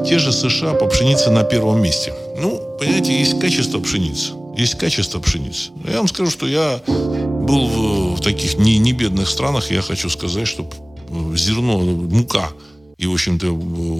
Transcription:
felt piano
Already playing: D3 F3 C4 D5
0.72 C5
1.14 D5
2.86 D3 F3 C4
6.87 D2 C4 D4 F4
6.93 A4

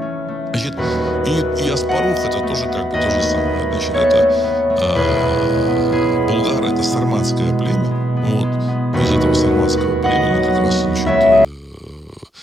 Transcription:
harp
Already playing: E1 E2 E3 A3 E4 A4 C#5
0.02 C#4
0.28 A3
0.54 C#4
0.77 D#1 D#2 F#4 B4
1.06 B3
1.34 A3
1.63 B3
1.89 A3 D#5 F#5
2.17 B3
2.43 A3
2.68 B3
2.94 D#2 B4 D#5
3.19 A3
3.45 B3
3.71 A3
3.94 B3 A4 C#5
4.20 A3
4.44 B3
4.70 A3
4.95 E1 E2 G#4 B4
5.20 B3
5.44 G#3
5.67 B3
5.92 G#3 E4 G#4
6.16 B3
6.41 G#3
6.67 B3
6.91 B2
7.16 B3
7.41 G#3
7.66 B3
7.91 G#3
8.17 B3
8.43 G#3
8.68 B3
8.93 D#1 D#2 F#4 B4
9.20 F#4
9.50 B3
9.77 F#4
10.04 B3 D#5 F#5
10.30 F#3
10.55 F#4
10.82 B3
11.06 C#2 C#5 E5
11.31 G#4

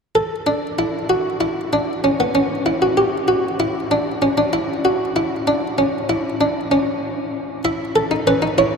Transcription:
harpsichord
0.15 A4
0.47 D4
0.79 E4
1.10 F#4
1.41 E4
1.73 D4
2.04 C#4
2.20 B3
2.35 C#4
2.66 E4
2.82 F#4
2.97 G4
3.28 F#4
3.60 E4
3.91 D4
4.22 C#4
4.38 D4
4.53 E4
4.85 F#4
5.16 E4
5.47 D4
5.78 C#4
6.09 E4
6.41 D4
6.71 C#4
7.65 E4 E5
7.96 A4
8.11 D#4
8.27 C#4 B4
8.42 D#4
8.58 E4 C#5

